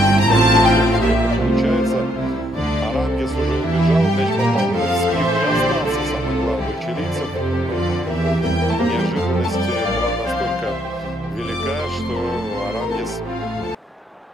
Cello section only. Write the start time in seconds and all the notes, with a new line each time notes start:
Already playing: G2
0.29 A2
1.02 A#2
1.40 C3
2.18 C3
2.56 D3
2.93 C3
3.30 D3
3.65 E3
4.01 G3
4.28 A3
4.38 A#3
4.55 G3
4.73 F3
5.10 E3
5.46 D3
5.83 D3
6.22 C3
6.59 D3
6.78 E3
6.96 D3
7.34 C3
7.71 D3
8.07 E3
8.43 G3
8.70 A3
8.79 A#3
8.96 G3
9.14 F3
9.42 A3
9.51 G3
9.87 F3
10.25 F3
10.64 E3
11.42 F2
12.53 A2
13.61 D2